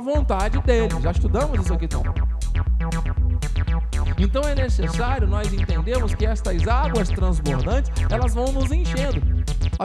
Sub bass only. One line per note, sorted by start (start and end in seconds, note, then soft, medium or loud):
0.40 0.58 E1 loud
0.90 1.08 E1 medium
1.16 1.33 E2 medium
1.41 1.58 E1 medium
1.91 2.09 D1 medium
2.42 2.59 E1 loud
2.92 3.10 E1 medium
3.17 3.35 E2 medium
3.42 3.60 E1 medium
3.93 4.11 D1 medium
4.43 4.61 E1 loud
4.94 5.11 E1 medium
5.19 5.37 E2 medium
5.44 5.62 E1 medium
5.95 6.12 D1 medium
6.45 6.63 E1 loud
6.95 7.13 E1 medium
7.21 7.38 E1 medium
7.46 7.64 D1 medium
7.96 8.14 E1 loud
8.47 8.64 E1 loud
8.97 9.15 E1 medium
9.22 9.40 E2 medium
9.48 9.65 E1 medium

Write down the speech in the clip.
vontade dele. Já estudamos isso aqui também. Então é necessário nós entendermos que estas águas transbordantes, elas vão nos enchendo. A